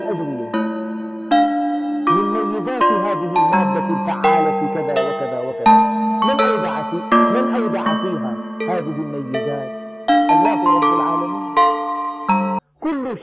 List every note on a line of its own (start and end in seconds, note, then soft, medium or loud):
0.00 0.50 F4 soft
0.00 0.49 D5 medium
0.00 0.88 A5 medium
0.54 1.28 A3 medium
0.54 1.26 E4 soft
0.54 1.26 C#5 soft
1.31 3.49 D4 medium
1.31 2.04 F5 medium
2.07 2.80 F4 medium
2.07 2.78 D6 loud
2.81 3.49 F4 soft
2.81 3.49 D5 medium
2.81 3.33 C6 loud
3.36 3.53 A5 medium
3.53 5.64 G3 medium
3.53 4.22 A#5 medium
4.24 4.95 A#4 medium
4.24 5.63 G5 loud
4.96 5.63 A#4 medium
4.96 5.64 E5 medium
5.66 7.06 A3 medium
5.66 6.18 A5 loud
6.22 6.39 C#6 loud
6.39 7.08 A4 medium
6.39 7.07 C#5 medium
6.39 7.08 E6 loud
7.12 7.83 A#3 medium
7.12 7.81 F4 medium
7.12 7.82 D5 medium
7.12 7.82 D6 loud
7.86 10.05 A3 medium
7.86 9.31 C#6 medium
8.60 9.33 A4 medium
9.34 10.04 A4 soft
9.34 10.05 E5 medium
10.08 12.25 D4 medium
10.08 10.27 F5 medium
10.29 10.47 A5 medium
10.45 10.64 A#5 medium
10.66 10.84 C6 medium
10.82 11.55 A4 medium
10.82 11.53 D6 loud
11.57 12.25 A4 medium
11.57 12.25 F5 medium
11.57 12.26 C6 loud
12.29 12.59 G3 medium
12.29 12.59 A#5 loud